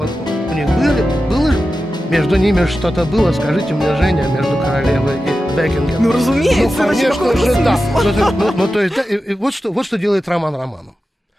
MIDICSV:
0, 0, Header, 1, 5, 480
1, 0, Start_track
1, 0, Tempo, 416667
1, 1738, Time_signature, 4, 2, 24, 8
1, 10095, End_track
2, 0, Start_track
2, 0, Title_t, "Grand piano"
2, 0, Program_c, 0, 0
2, 0, Note_on_c, 0, 48, 39
2, 0, Note_on_c, 0, 55, 34
2, 0, Note_on_c, 0, 59, 47
2, 15, Control_c, 0, 64, 127
2, 131, Note_off_c, 0, 48, 0
2, 135, Note_off_c, 0, 55, 0
2, 137, Note_off_c, 0, 59, 0
2, 553, Note_on_c, 0, 79, 60
2, 662, Note_off_c, 0, 79, 0
2, 692, Note_on_c, 0, 77, 57
2, 778, Note_on_c, 0, 52, 49
2, 787, Note_on_c, 0, 54, 37
2, 792, Note_off_c, 0, 77, 0
2, 793, Note_on_c, 0, 60, 49
2, 795, Control_c, 0, 64, 0
2, 815, Note_on_c, 0, 78, 77
2, 913, Note_off_c, 0, 78, 0
2, 932, Note_on_c, 0, 76, 52
2, 983, Control_c, 0, 64, 127
2, 1026, Note_on_c, 0, 74, 73
2, 1032, Note_off_c, 0, 76, 0
2, 1139, Note_off_c, 0, 74, 0
2, 1161, Note_on_c, 0, 72, 54
2, 1692, Note_off_c, 0, 52, 0
2, 1696, Note_off_c, 0, 54, 0
2, 1699, Note_off_c, 0, 60, 0
2, 1723, Note_on_c, 0, 54, 39
2, 1736, Note_on_c, 0, 56, 38
2, 1736, Note_on_c, 0, 63, 45
2, 1751, Control_c, 0, 64, 0
2, 1824, Note_off_c, 0, 72, 0
2, 1950, Control_c, 0, 64, 127
2, 2414, Note_off_c, 0, 54, 0
2, 2421, Note_off_c, 0, 56, 0
2, 2421, Note_off_c, 0, 63, 0
2, 3659, Note_on_c, 0, 50, 38
2, 3663, Note_on_c, 0, 57, 39
2, 3671, Control_c, 0, 64, 0
2, 3878, Control_c, 0, 64, 127
2, 3905, Note_on_c, 0, 74, 68
2, 4135, Note_off_c, 0, 74, 0
2, 4173, Note_on_c, 0, 76, 52
2, 4342, Note_off_c, 0, 50, 0
2, 4345, Note_off_c, 0, 57, 0
2, 4379, Note_on_c, 0, 79, 66
2, 4389, Note_off_c, 0, 76, 0
2, 4601, Note_on_c, 0, 50, 49
2, 4608, Note_on_c, 0, 54, 43
2, 4611, Note_on_c, 0, 56, 43
2, 4612, Note_off_c, 0, 79, 0
2, 4636, Control_c, 0, 64, 0
2, 4643, Note_on_c, 0, 80, 77
2, 4854, Control_c, 0, 64, 127
2, 4929, Note_off_c, 0, 50, 0
2, 4932, Note_off_c, 0, 54, 0
2, 4934, Note_off_c, 0, 56, 0
2, 5305, Note_off_c, 0, 80, 0
2, 5343, Note_on_c, 0, 78, 68
2, 5571, Note_on_c, 0, 54, 41
2, 5574, Note_off_c, 0, 78, 0
2, 5578, Note_on_c, 0, 59, 37
2, 5580, Note_on_c, 0, 61, 46
2, 5594, Control_c, 0, 64, 0
2, 5610, Note_on_c, 0, 76, 64
2, 5788, Control_c, 0, 64, 127
2, 5827, Note_off_c, 0, 76, 0
2, 5829, Note_on_c, 0, 73, 59
2, 5894, Note_off_c, 0, 54, 0
2, 5897, Note_off_c, 0, 59, 0
2, 5898, Note_off_c, 0, 61, 0
2, 6057, Note_off_c, 0, 73, 0
2, 6077, Note_on_c, 0, 68, 63
2, 6301, Note_off_c, 0, 68, 0
2, 6310, Note_on_c, 0, 69, 54
2, 6978, Note_off_c, 0, 69, 0
2, 7473, Note_on_c, 0, 54, 40
2, 7484, Note_on_c, 0, 59, 36
2, 7488, Note_on_c, 0, 62, 45
2, 7513, Control_c, 0, 64, 0
2, 7745, Control_c, 0, 64, 127
2, 8209, Note_on_c, 0, 74, 60
2, 8400, Note_off_c, 0, 54, 0
2, 8405, Note_off_c, 0, 59, 0
2, 8407, Note_off_c, 0, 62, 0
2, 8433, Note_on_c, 0, 53, 47
2, 8445, Note_on_c, 0, 59, 42
2, 8447, Note_off_c, 0, 74, 0
2, 8451, Note_on_c, 0, 62, 54
2, 8469, Note_on_c, 0, 73, 67
2, 8471, Control_c, 0, 64, 0
2, 8688, Note_on_c, 0, 77, 86
2, 8697, Note_off_c, 0, 73, 0
2, 8704, Control_c, 0, 64, 127
2, 9140, Note_off_c, 0, 77, 0
2, 9360, Note_off_c, 0, 53, 0
2, 9366, Note_off_c, 0, 59, 0
2, 9369, Note_off_c, 0, 62, 0
2, 9395, Note_on_c, 0, 57, 34
2, 9407, Note_on_c, 0, 64, 44
2, 9435, Control_c, 0, 64, 0
2, 9629, Control_c, 0, 64, 127
2, 10091, Note_off_c, 0, 57, 0
2, 10095, Note_off_c, 0, 64, 0
2, 10095, End_track
3, 0, Start_track
3, 0, Title_t, "Nylon-string guitar"
3, 0, Program_c, 1, 24
3, 0, Note_on_c, 1, 45, 51
3, 0, Note_on_c, 1, 55, 52
3, 0, Note_on_c, 1, 60, 48
3, 0, Note_on_c, 1, 64, 54
3, 126, Note_off_c, 1, 55, 0
3, 130, Note_off_c, 1, 64, 0
3, 131, Note_off_c, 1, 60, 0
3, 304, Note_on_c, 1, 55, 63
3, 307, Note_on_c, 1, 64, 61
3, 309, Note_on_c, 1, 60, 53
3, 624, Note_off_c, 1, 55, 0
3, 624, Note_off_c, 1, 64, 0
3, 626, Note_off_c, 1, 60, 0
3, 754, Note_off_c, 1, 45, 0
3, 771, Note_on_c, 1, 50, 51
3, 774, Note_on_c, 1, 60, 55
3, 776, Note_on_c, 1, 54, 53
3, 781, Note_on_c, 1, 64, 62
3, 977, Note_off_c, 1, 60, 0
3, 979, Note_off_c, 1, 54, 0
3, 980, Note_off_c, 1, 64, 0
3, 1022, Note_on_c, 1, 54, 60
3, 1030, Note_on_c, 1, 60, 58
3, 1039, Note_on_c, 1, 64, 65
3, 1702, Note_off_c, 1, 54, 0
3, 1705, Note_off_c, 1, 60, 0
3, 1710, Note_off_c, 1, 64, 0
3, 1711, Note_off_c, 1, 50, 0
3, 1740, Note_on_c, 1, 56, 52
3, 1753, Note_on_c, 1, 52, 47
3, 1756, Note_on_c, 1, 63, 52
3, 1758, Note_on_c, 1, 66, 53
3, 2216, Note_off_c, 1, 56, 0
3, 2222, Note_off_c, 1, 63, 0
3, 2225, Note_off_c, 1, 66, 0
3, 2447, Note_on_c, 1, 56, 64
3, 2454, Note_on_c, 1, 63, 64
3, 2456, Note_on_c, 1, 66, 72
3, 2682, Note_off_c, 1, 52, 0
3, 2683, Note_on_c, 1, 47, 51
3, 2894, Note_off_c, 1, 56, 0
3, 2898, Note_off_c, 1, 63, 0
3, 2898, Note_off_c, 1, 66, 0
3, 2932, Note_on_c, 1, 63, 56
3, 2933, Note_on_c, 1, 56, 65
3, 2943, Note_on_c, 1, 66, 61
3, 3616, Note_off_c, 1, 63, 0
3, 3618, Note_off_c, 1, 56, 0
3, 3622, Note_off_c, 1, 66, 0
3, 3627, Note_off_c, 1, 47, 0
3, 3658, Note_on_c, 1, 59, 50
3, 3667, Note_on_c, 1, 62, 57
3, 3669, Note_on_c, 1, 69, 52
3, 3672, Note_on_c, 1, 73, 55
3, 4343, Note_off_c, 1, 69, 0
3, 4345, Note_off_c, 1, 62, 0
3, 4347, Note_off_c, 1, 73, 0
3, 4379, Note_on_c, 1, 62, 62
3, 4383, Note_on_c, 1, 68, 70
3, 4393, Note_on_c, 1, 73, 75
3, 4594, Note_off_c, 1, 59, 0
3, 4631, Note_on_c, 1, 52, 50
3, 5061, Note_off_c, 1, 62, 0
3, 5063, Note_off_c, 1, 68, 0
3, 5065, Note_off_c, 1, 73, 0
3, 5094, Note_on_c, 1, 62, 61
3, 5102, Note_on_c, 1, 68, 59
3, 5107, Note_on_c, 1, 73, 68
3, 5406, Note_off_c, 1, 62, 0
3, 5409, Note_off_c, 1, 68, 0
3, 5412, Note_off_c, 1, 73, 0
3, 5561, Note_off_c, 1, 52, 0
3, 5572, Note_on_c, 1, 57, 52
3, 5574, Note_on_c, 1, 61, 56
3, 5580, Note_on_c, 1, 66, 50
3, 5582, Note_on_c, 1, 71, 66
3, 6016, Note_off_c, 1, 61, 0
3, 6021, Note_off_c, 1, 71, 0
3, 6022, Note_off_c, 1, 66, 0
3, 6059, Note_on_c, 1, 61, 56
3, 6067, Note_on_c, 1, 66, 63
3, 6074, Note_on_c, 1, 71, 67
3, 6512, Note_off_c, 1, 57, 0
3, 6539, Note_on_c, 1, 52, 57
3, 6704, Note_off_c, 1, 61, 0
3, 6708, Note_off_c, 1, 66, 0
3, 6712, Note_off_c, 1, 71, 0
3, 7026, Note_on_c, 1, 61, 53
3, 7035, Note_on_c, 1, 71, 61
3, 7036, Note_on_c, 1, 66, 53
3, 7331, Note_off_c, 1, 61, 0
3, 7335, Note_off_c, 1, 71, 0
3, 7337, Note_off_c, 1, 66, 0
3, 7475, Note_off_c, 1, 52, 0
3, 7492, Note_on_c, 1, 56, 51
3, 7497, Note_on_c, 1, 62, 43
3, 7501, Note_on_c, 1, 66, 53
3, 7505, Note_on_c, 1, 71, 58
3, 7938, Note_off_c, 1, 62, 0
3, 7942, Note_off_c, 1, 66, 0
3, 7943, Note_off_c, 1, 71, 0
3, 7965, Note_on_c, 1, 62, 58
3, 7976, Note_on_c, 1, 71, 58
3, 7982, Note_on_c, 1, 66, 53
3, 8432, Note_off_c, 1, 56, 0
3, 8433, Note_off_c, 1, 62, 0
3, 8438, Note_off_c, 1, 71, 0
3, 8441, Note_off_c, 1, 66, 0
3, 8447, Note_on_c, 1, 49, 48
3, 8449, Note_on_c, 1, 59, 51
3, 8456, Note_on_c, 1, 62, 51
3, 8462, Note_on_c, 1, 65, 58
3, 8595, Note_off_c, 1, 59, 0
3, 8597, Note_off_c, 1, 62, 0
3, 8602, Note_off_c, 1, 65, 0
3, 8679, Note_on_c, 1, 59, 56
3, 8685, Note_on_c, 1, 62, 61
3, 8692, Note_on_c, 1, 65, 57
3, 9131, Note_off_c, 1, 59, 0
3, 9134, Note_off_c, 1, 62, 0
3, 9137, Note_off_c, 1, 65, 0
3, 9168, Note_on_c, 1, 57, 55
3, 9174, Note_on_c, 1, 64, 58
3, 9176, Note_on_c, 1, 68, 62
3, 9390, Note_off_c, 1, 49, 0
3, 9403, Note_on_c, 1, 54, 56
3, 9857, Note_off_c, 1, 57, 0
3, 9857, Note_off_c, 1, 64, 0
3, 9859, Note_off_c, 1, 68, 0
3, 9885, Note_on_c, 1, 57, 51
3, 9893, Note_on_c, 1, 64, 58
3, 9893, Note_on_c, 1, 68, 62
3, 10095, Note_off_c, 1, 54, 0
3, 10095, Note_off_c, 1, 57, 0
3, 10095, Note_off_c, 1, 64, 0
3, 10095, Note_off_c, 1, 68, 0
3, 10095, End_track
4, 0, Start_track
4, 0, Title_t, "Upright bass"
4, 0, Program_c, 2, 32
4, 770, Note_on_c, 2, 38, 92
4, 993, Note_off_c, 2, 38, 0
4, 1000, Note_on_c, 2, 33, 86
4, 1683, Note_off_c, 2, 33, 0
4, 1733, Note_on_c, 2, 40, 91
4, 1959, Note_off_c, 2, 40, 0
4, 2694, Note_on_c, 2, 35, 88
4, 2919, Note_off_c, 2, 35, 0
4, 2926, Note_on_c, 2, 35, 84
4, 3606, Note_off_c, 2, 35, 0
4, 3654, Note_on_c, 2, 35, 91
4, 3879, Note_off_c, 2, 35, 0
4, 4620, Note_on_c, 2, 40, 97
4, 4842, Note_off_c, 2, 40, 0
4, 4858, Note_on_c, 2, 35, 100
4, 5532, Note_off_c, 2, 35, 0
4, 5578, Note_on_c, 2, 33, 96
4, 5801, Note_off_c, 2, 33, 0
4, 6536, Note_on_c, 2, 40, 94
4, 6760, Note_off_c, 2, 40, 0
4, 6765, Note_on_c, 2, 40, 96
4, 7446, Note_off_c, 2, 40, 0
4, 7493, Note_on_c, 2, 32, 86
4, 7719, Note_off_c, 2, 32, 0
4, 8451, Note_on_c, 2, 37, 84
4, 8678, Note_off_c, 2, 37, 0
4, 8686, Note_on_c, 2, 32, 93
4, 9367, Note_off_c, 2, 32, 0
4, 9407, Note_on_c, 2, 42, 90
4, 9636, Note_off_c, 2, 42, 0
4, 10095, End_track
5, 0, Start_track
5, 0, Title_t, "Drums"
5, 65, Note_on_c, 9, 38, 24
5, 181, Note_off_c, 9, 38, 0
5, 298, Note_on_c, 9, 37, 61
5, 298, Note_on_c, 9, 38, 21
5, 413, Note_off_c, 9, 37, 0
5, 413, Note_off_c, 9, 38, 0
5, 537, Note_on_c, 9, 36, 24
5, 539, Note_on_c, 9, 38, 21
5, 652, Note_off_c, 9, 36, 0
5, 655, Note_off_c, 9, 38, 0
5, 769, Note_on_c, 9, 38, 20
5, 774, Note_on_c, 9, 36, 52
5, 884, Note_off_c, 9, 38, 0
5, 889, Note_off_c, 9, 36, 0
5, 1010, Note_on_c, 9, 37, 59
5, 1010, Note_on_c, 9, 38, 22
5, 1125, Note_off_c, 9, 37, 0
5, 1125, Note_off_c, 9, 38, 0
5, 1250, Note_on_c, 9, 38, 23
5, 1365, Note_off_c, 9, 38, 0
5, 1495, Note_on_c, 9, 36, 25
5, 1497, Note_on_c, 9, 38, 25
5, 1610, Note_off_c, 9, 36, 0
5, 1612, Note_off_c, 9, 38, 0
5, 1734, Note_on_c, 9, 37, 57
5, 1734, Note_on_c, 9, 38, 22
5, 1735, Note_on_c, 9, 36, 56
5, 1849, Note_off_c, 9, 37, 0
5, 1849, Note_off_c, 9, 38, 0
5, 1850, Note_off_c, 9, 36, 0
5, 1974, Note_on_c, 9, 38, 23
5, 2089, Note_off_c, 9, 38, 0
5, 2220, Note_on_c, 9, 37, 61
5, 2220, Note_on_c, 9, 38, 22
5, 2335, Note_off_c, 9, 37, 0
5, 2335, Note_off_c, 9, 38, 0
5, 2452, Note_on_c, 9, 38, 22
5, 2455, Note_on_c, 9, 36, 23
5, 2567, Note_off_c, 9, 38, 0
5, 2570, Note_off_c, 9, 36, 0
5, 2690, Note_on_c, 9, 38, 21
5, 2694, Note_on_c, 9, 36, 56
5, 2805, Note_off_c, 9, 38, 0
5, 2809, Note_off_c, 9, 36, 0
5, 2938, Note_on_c, 9, 38, 23
5, 3053, Note_off_c, 9, 38, 0
5, 3168, Note_on_c, 9, 37, 63
5, 3168, Note_on_c, 9, 38, 23
5, 3284, Note_off_c, 9, 37, 0
5, 3284, Note_off_c, 9, 38, 0
5, 3418, Note_on_c, 9, 36, 25
5, 3418, Note_on_c, 9, 38, 26
5, 3533, Note_off_c, 9, 36, 0
5, 3533, Note_off_c, 9, 38, 0
5, 3649, Note_on_c, 9, 38, 21
5, 3658, Note_on_c, 9, 36, 57
5, 3764, Note_off_c, 9, 38, 0
5, 3773, Note_off_c, 9, 36, 0
5, 3899, Note_on_c, 9, 38, 25
5, 4015, Note_off_c, 9, 38, 0
5, 4131, Note_on_c, 9, 37, 57
5, 4131, Note_on_c, 9, 38, 24
5, 4246, Note_off_c, 9, 37, 0
5, 4246, Note_off_c, 9, 38, 0
5, 4373, Note_on_c, 9, 38, 23
5, 4379, Note_on_c, 9, 36, 25
5, 4489, Note_off_c, 9, 38, 0
5, 4494, Note_off_c, 9, 36, 0
5, 4618, Note_on_c, 9, 38, 20
5, 4621, Note_on_c, 9, 36, 52
5, 4733, Note_off_c, 9, 38, 0
5, 4736, Note_off_c, 9, 36, 0
5, 4858, Note_on_c, 9, 37, 56
5, 4858, Note_on_c, 9, 38, 24
5, 4974, Note_off_c, 9, 37, 0
5, 4974, Note_off_c, 9, 38, 0
5, 5106, Note_on_c, 9, 38, 23
5, 5222, Note_off_c, 9, 38, 0
5, 5332, Note_on_c, 9, 38, 27
5, 5339, Note_on_c, 9, 36, 27
5, 5448, Note_off_c, 9, 38, 0
5, 5454, Note_off_c, 9, 36, 0
5, 5580, Note_on_c, 9, 37, 59
5, 5580, Note_on_c, 9, 38, 22
5, 5581, Note_on_c, 9, 36, 56
5, 5695, Note_off_c, 9, 37, 0
5, 5695, Note_off_c, 9, 38, 0
5, 5696, Note_off_c, 9, 36, 0
5, 5828, Note_on_c, 9, 38, 24
5, 5944, Note_off_c, 9, 38, 0
5, 6063, Note_on_c, 9, 37, 60
5, 6063, Note_on_c, 9, 38, 24
5, 6178, Note_off_c, 9, 37, 0
5, 6178, Note_off_c, 9, 38, 0
5, 6301, Note_on_c, 9, 36, 24
5, 6305, Note_on_c, 9, 38, 25
5, 6416, Note_off_c, 9, 36, 0
5, 6421, Note_off_c, 9, 38, 0
5, 6541, Note_on_c, 9, 36, 50
5, 6545, Note_on_c, 9, 38, 18
5, 6657, Note_off_c, 9, 36, 0
5, 6660, Note_off_c, 9, 38, 0
5, 6791, Note_on_c, 9, 38, 23
5, 6906, Note_off_c, 9, 38, 0
5, 7030, Note_on_c, 9, 37, 60
5, 7030, Note_on_c, 9, 38, 26
5, 7146, Note_off_c, 9, 37, 0
5, 7146, Note_off_c, 9, 38, 0
5, 7258, Note_on_c, 9, 36, 25
5, 7263, Note_on_c, 9, 38, 25
5, 7373, Note_off_c, 9, 36, 0
5, 7378, Note_off_c, 9, 38, 0
5, 7492, Note_on_c, 9, 38, 22
5, 7494, Note_on_c, 9, 36, 53
5, 7608, Note_off_c, 9, 38, 0
5, 7609, Note_off_c, 9, 36, 0
5, 7736, Note_on_c, 9, 38, 26
5, 7851, Note_off_c, 9, 38, 0
5, 7975, Note_on_c, 9, 37, 61
5, 7975, Note_on_c, 9, 38, 22
5, 8090, Note_off_c, 9, 37, 0
5, 8090, Note_off_c, 9, 38, 0
5, 8213, Note_on_c, 9, 36, 22
5, 8222, Note_on_c, 9, 38, 25
5, 8328, Note_off_c, 9, 36, 0
5, 8338, Note_off_c, 9, 38, 0
5, 8451, Note_on_c, 9, 36, 47
5, 8460, Note_on_c, 9, 38, 18
5, 8567, Note_off_c, 9, 36, 0
5, 8575, Note_off_c, 9, 38, 0
5, 8687, Note_on_c, 9, 37, 53
5, 8687, Note_on_c, 9, 38, 24
5, 8802, Note_off_c, 9, 37, 0
5, 8802, Note_off_c, 9, 38, 0
5, 8934, Note_on_c, 9, 38, 25
5, 9049, Note_off_c, 9, 38, 0
5, 9171, Note_on_c, 9, 36, 25
5, 9176, Note_on_c, 9, 38, 24
5, 9286, Note_off_c, 9, 36, 0
5, 9291, Note_off_c, 9, 38, 0
5, 9411, Note_on_c, 9, 36, 53
5, 9415, Note_on_c, 9, 37, 58
5, 9415, Note_on_c, 9, 38, 22
5, 9526, Note_off_c, 9, 36, 0
5, 9530, Note_off_c, 9, 37, 0
5, 9530, Note_off_c, 9, 38, 0
5, 9655, Note_on_c, 9, 38, 22
5, 9770, Note_off_c, 9, 38, 0
5, 9896, Note_on_c, 9, 37, 58
5, 9896, Note_on_c, 9, 38, 25
5, 10011, Note_off_c, 9, 37, 0
5, 10011, Note_off_c, 9, 38, 0
5, 10095, End_track
0, 0, End_of_file